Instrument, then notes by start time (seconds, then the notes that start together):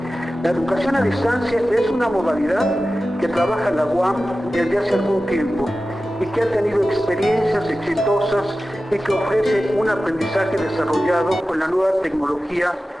nylon-string guitar
Already playing: E2 B2 E3 B3
0.11 E3 B3
0.55 E3
0.96 G2
1.35 B3
1.77 D4 B4
2.19 B3
2.60 G3 E5
3.01 B3
3.37 B2 D5
3.77 B3
4.17 G4
4.53 B3 C5
4.91 G3 B4
5.29 B3
5.66 A2
6.03 E4
6.41 A4 C5
6.83 E4
7.22 E3 F#5
7.61 E4
7.97 C3 E5
8.37 E4
8.74 A4
9.10 E4 D5
9.45 C4 C5
9.85 E4
10.21 A2 D5
10.57 E4 C5
10.93 F#4 A5
11.31 E4 F#5